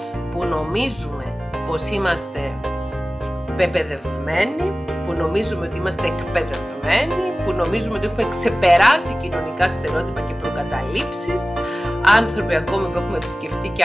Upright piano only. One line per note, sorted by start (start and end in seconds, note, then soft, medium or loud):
0.00 1.56 A#2 medium
0.00 1.55 F3 medium
0.00 0.14 A#3 medium
0.00 0.14 D4 medium
0.00 0.14 F4 medium
0.00 0.14 A#4 medium
0.14 0.39 A#3 medium
0.14 0.39 D4 medium
0.14 0.39 F4 medium
0.14 0.39 A#4 medium
0.42 0.67 A#3 loud
0.42 0.67 D4 medium
0.42 0.67 F4 medium
0.42 0.67 A#4 loud
0.98 1.12 F4 soft
0.98 1.11 A#4 medium
1.12 1.26 G4 medium
1.12 1.25 C5 medium
1.26 1.39 A4 medium
1.26 1.39 D5 medium
1.39 1.52 C5 medium
1.39 1.66 F5 medium
1.53 2.33 C3 medium
1.53 1.79 C4 loud
1.53 1.79 D#4 loud
1.53 1.79 G#4 loud
1.53 1.79 C5 loud
1.81 2.07 C4 medium
1.81 2.07 D#4 medium
1.81 2.07 G#4 medium
1.81 2.07 C5 medium
2.08 2.34 C4 medium
2.08 2.34 D#4 medium
2.08 2.34 G#4 medium
2.08 2.34 C5 medium
2.36 2.62 C4 medium
2.36 2.62 D#4 medium
2.36 2.62 G#4 medium
2.36 2.62 D#5 medium
2.64 2.90 C4 loud
2.64 2.90 D#4 loud
2.64 2.90 G#4 medium
2.64 2.90 C5 loud
2.92 3.18 C4 medium
2.92 3.18 D#4 medium
2.92 3.18 G#4 medium
2.92 3.18 C5 medium
3.20 3.46 C4 medium
3.20 3.46 D#4 medium
3.20 3.46 G#4 medium
3.20 3.46 C5 medium
3.48 4.28 A#2 medium
3.48 3.99 C4 medium
3.48 3.99 D#4 medium
3.48 3.99 G4 medium
3.48 3.99 A#4 medium
4.04 4.30 C4 medium
4.04 4.30 D#4 medium
4.04 4.30 G4 medium
4.04 4.30 C5 medium
4.32 4.58 C4 medium
4.32 4.58 D#4 medium
4.32 4.58 G4 medium
4.32 4.58 A#4 medium
4.60 4.85 C4 medium
4.60 4.85 D#4 medium
4.60 4.85 G4 medium
4.60 4.85 A#4 loud
4.88 5.13 C4 loud
4.88 5.13 D#4 loud
4.88 5.13 G4 loud
4.88 5.13 A#4 loud
5.16 5.41 C4 medium
5.16 5.41 D#4 medium
5.16 5.41 G4 medium
5.16 5.41 A#4 loud
5.43 5.69 C4 medium
5.43 5.69 D#4 medium
5.43 5.69 G4 medium
5.43 5.69 A#4 medium
5.43 5.95 D#5 medium
5.71 5.97 C4 medium
5.71 5.97 D#4 medium
5.71 5.97 G4 medium
5.71 5.97 A#4 medium
5.99 6.78 G#2 medium
5.99 6.78 D#3 medium
5.99 6.24 C4 loud
5.99 6.24 D#4 loud
5.99 6.24 G#4 loud
5.99 6.24 C5 loud
6.27 6.52 C4 medium
6.27 6.52 D#4 medium
6.27 6.52 G#4 medium
6.27 6.52 D5 medium
6.55 6.80 C4 medium
6.55 6.81 D#4 medium
6.55 6.81 G#4 medium
6.55 6.80 C5 medium
6.83 7.08 C4 medium
6.83 7.08 D#4 medium
6.83 7.08 G#4 medium
6.83 7.08 D5 medium
7.10 7.36 C4 loud
7.10 7.36 D#4 loud
7.10 7.36 G#4 loud
7.10 7.36 C5 loud
7.39 7.64 C4 medium
7.39 7.64 D#4 medium
7.39 7.64 G#4 medium
7.39 7.64 D#5 medium
7.66 7.91 C4 medium
7.66 7.91 D#4 medium
7.66 7.91 G#4 medium
7.66 7.91 C5 medium
7.93 8.19 C4 medium
7.93 8.19 D#4 medium
7.93 8.19 G#4 medium
7.93 8.19 D#5 medium
8.22 9.01 C3 medium
8.22 8.47 C4 loud
8.22 8.47 F4 loud
8.22 8.47 A4 loud
8.22 8.47 C5 loud
8.49 8.75 C4 medium
8.49 8.75 F4 medium
8.49 8.75 A4 medium
8.49 8.75 C5 medium
8.77 9.03 C4 medium
8.77 9.03 F4 medium
8.77 9.03 A4 medium
8.77 9.03 C5 loud
9.05 9.31 C4 medium
9.05 9.31 F4 medium
9.05 9.31 A4 medium
9.05 9.31 C5 medium
9.32 9.58 C4 loud
9.32 9.58 F4 medium
9.32 9.58 A4 medium
9.32 9.58 D#5 loud
9.61 9.86 C4 medium
9.61 9.86 F4 medium
9.61 9.86 A4 medium
9.61 9.87 C5 medium
9.89 10.14 C4 medium
9.89 10.14 F4 medium
9.89 10.14 A4 medium
9.89 10.14 C5 medium
10.16 10.42 C4 medium
10.16 10.42 F4 medium
10.16 10.42 A4 medium
10.16 10.42 D5 medium
10.44 11.24 A#2 medium
10.44 11.24 F3 medium
10.44 10.70 D4 loud
10.44 10.70 F4 loud
10.44 10.70 A#4 loud
10.44 10.70 D5 loud
10.72 10.98 D4 medium
10.72 10.98 F4 medium
10.72 10.98 A#4 medium
10.72 10.98 D5 medium
11.00 11.26 D4 medium
11.00 11.26 F4 medium
11.00 11.26 A#4 medium
11.00 11.26 D5 loud
11.29 11.54 D4 medium
11.29 11.54 F4 medium
11.29 11.54 A#4 medium
11.29 11.54 D5 medium
11.56 11.82 D4 loud
11.56 11.81 F4 loud
11.56 11.82 A#4 loud
11.56 11.82 D5 loud
11.85 12.10 D4 medium
11.85 12.10 F4 medium
11.85 12.10 A#4 medium
11.85 12.10 D5 medium
12.12 12.37 D4 medium
12.12 12.37 F4 medium
12.12 12.37 A#4 medium
12.12 12.37 D5 medium
12.39 12.65 D4 medium
12.39 12.65 F4 medium
12.39 12.65 A#4 medium
12.39 12.65 D5 medium
12.67 13.47 A#2 medium
12.67 13.47 F3 medium
12.67 12.93 D4 loud
12.67 12.93 F4 loud
12.67 12.93 A#4 loud
12.67 12.93 C5 loud
12.95 13.21 D4 medium
12.95 13.21 F4 medium
12.95 13.21 A#4 medium
12.95 13.21 F5 medium
13.23 13.49 D4 medium
13.23 13.49 F4 medium
13.23 13.49 A#4 medium
13.23 13.49 C5 medium
13.51 13.77 D4 medium
13.51 13.77 F4 medium
13.51 13.77 A#4 medium
13.51 13.77 C5 medium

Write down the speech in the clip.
που νομίζουμε πως είμαστε πεπαιδευμένοι, που νομίζουμε ότι είμαστε εκπαιδευμένοι, που νομίζουμε ότι έχουμε ξεπεράσει κοινωνικά στερεότυπα και προκαταλήψεις, άνθρωποι ακόμη που έχουμε επισκεφτεί και